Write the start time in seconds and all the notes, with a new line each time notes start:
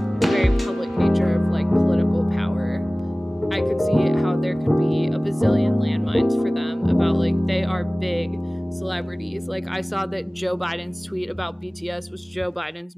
Already playing: G#2 A#3 C4 D#4 G4
0.21 A#3 C4 E4, snare, closed hi-hat
0.26 G4
0.44 kick
0.59 closed hi-hat
0.97 F2 G#3 C4 D#4
1.01 G4
1.71 F2 G#3 C4 D#4
1.75 G#4
3.42 D#4 G#4
3.58 G4 C5
3.79 A#4 D#5
3.93 D#3 A#3 C#4 F4
3.97 G4
4.67 D#3 A#3 C#4 F4 G4
5.41 G#2 A#3 B3 D#4 G4
5.49 C4
6.15 A#3 C4 E4
6.19 G4
6.83 F2 G#3
6.91 C4
6.95 D#4
6.99 G4